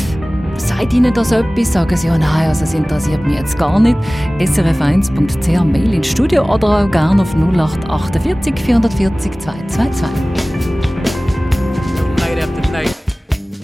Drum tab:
RD |----------------|----------------|----------------|----------------|
SD |----o-------o---|------------o---|----o-------o---|------------o---|
T2 |-----oo---------|------------o-o-|-----oo---------|------------o-o-|
FT |o--o--o--o--o---|o--o--o--o--o---|o--o--o--o--o---|o--o--o--o--o---|
BD |o---o---o---o---|o---o---o---o---|o---o---o---o---|o---o---o---o---|

RD |----------------|----------------|b---b---b---b---|b---b---b---b---|
SD |----o-------o---|----------------|--o-o-----o-oo--|--o-o-------oo--|
T2 |-----oo---------|----------------|----------------|----------------|
FT |o--o--o--o--o---|o--o--o--o------|----------------|----------------|
BD |o---o---o---o---|o---o---o-------|o---o---o-------|o---o-o-o-------|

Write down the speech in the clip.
Sagt Ihnen das etwas? Sagen Sie, ja, nein, also das interessiert mich jetzt gar nicht. srf1.ch Mail ins Studio oder auch gerne auf 0848 440 222. You know, night after night,